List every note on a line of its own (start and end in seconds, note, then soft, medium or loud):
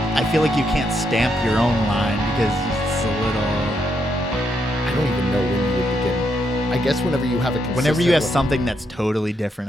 0.00 0.15 A1 loud
0.00 0.22 A2 loud
0.00 0.23 E3 loud
0.00 0.24 A3 loud
0.00 0.25 C#4 loud
0.00 0.25 E4 loud
0.00 0.72 C#5 medium
0.00 1.18 F#5 loud
0.23 1.00 A1 loud
0.23 1.17 A2 medium
0.23 1.17 E3 loud
0.23 1.17 A3 loud
0.23 1.20 C#4 loud
0.23 1.18 E4 loud
0.73 1.20 B4 medium
1.19 1.59 F#1 loud
1.19 2.18 F#3 loud
1.19 2.19 A#3 loud
1.19 2.19 C#4 loud
1.19 2.20 F#4 loud
1.19 2.19 C#5 loud
1.19 1.74 A#5 loud
1.68 2.08 F#1 medium
1.72 2.21 C#5 medium
2.17 2.59 F#1 medium
2.17 2.68 F#3 medium
2.17 2.69 A#3 medium
2.17 2.70 C#4 loud
2.17 2.70 F#4 medium
2.17 2.70 B5 medium
2.21 2.68 F#5 loud
2.69 3.12 F#1 medium
2.69 3.21 F#3 loud
2.69 3.21 A#3 medium
2.69 3.22 C#4 loud
2.69 3.23 F#4 loud
2.69 3.77 C#5 loud
2.69 3.88 C#5 medium
3.22 3.66 F#1 medium
3.22 4.29 F#3 medium
3.22 4.29 A#3 medium
3.22 4.29 C#4 loud
3.22 4.30 F#4 medium
3.76 4.22 F#1 medium
3.76 4.32 D#5 medium
4.32 8.62 B1 loud
4.32 8.65 B2 loud
4.32 8.67 F#3 loud
4.32 8.67 B3 loud
4.32 8.69 D#4 loud
4.32 4.89 B4 medium
4.32 8.48 B4 loud
4.36 8.69 F#4 loud